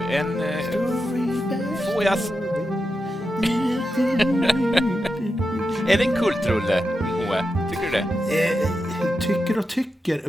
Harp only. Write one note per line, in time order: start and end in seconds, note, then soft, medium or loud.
0.00 1.04 F2 medium
0.00 0.32 A3 medium
0.00 0.49 C4 medium
0.16 0.69 C3 medium
0.33 0.87 A3 medium
0.49 1.60 C4 medium
0.70 1.09 C3 medium
0.88 3.76 A3 medium
1.05 2.18 F2 medium
1.25 1.79 C3 medium
1.42 1.96 G3 medium
1.60 4.60 C4 medium
1.80 2.18 C3 soft
1.97 2.18 G3 soft
2.14 3.27 E2 medium
2.34 2.87 C3 medium
2.50 2.90 E3 medium
2.67 3.27 G3 medium
2.88 3.27 C3 medium
3.05 3.27 E3 soft
3.21 4.35 F2 medium
3.43 3.95 C3 medium
3.60 3.99 F3 medium
3.76 4.73 A3 medium
3.97 4.35 C3 soft
4.14 4.35 F3 medium
4.30 5.44 G2 medium
4.51 5.06 D3 medium
4.67 5.22 A#3 medium
4.86 5.78 D4 medium
5.07 5.44 D3 soft
5.23 5.84 A#3 soft
5.41 6.52 D2 medium
5.77 5.93 F3 soft
5.77 5.94 A3 soft
5.77 5.95 D4 medium
5.94 6.30 F3 soft
5.94 6.32 A3 soft
5.94 6.32 D4 medium
6.31 6.52 F3 soft
6.31 6.85 A3 soft
6.31 9.12 D4 soft
6.47 7.60 F2 medium
6.85 7.01 F3 medium
6.85 7.02 A3 soft
6.85 7.02 C4 medium
7.02 7.36 F3 soft
7.02 7.38 A3 soft
7.02 7.39 C4 medium
7.37 7.60 F3 soft
7.37 9.01 A3 soft
7.37 7.94 C4 soft
7.56 8.69 C2 medium
7.93 8.09 E3 medium
7.93 8.09 G3 soft
7.93 8.10 C4 medium
8.10 8.46 E3 medium
8.10 8.47 G3 medium
8.10 8.48 C4 medium
8.47 8.69 E3 soft
8.47 8.69 G3 soft
8.47 9.01 C4 soft
8.65 9.55 F2 medium
9.01 9.16 F3 soft
9.01 9.17 A3 soft
9.01 9.18 C4 medium
9.17 9.53 F3 medium
9.17 9.54 A3 soft
9.17 9.54 C4 medium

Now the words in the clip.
En... Eh, story får jag... är det en kultrulle, Moe? Tycker du det? Eh, tycker och tycker.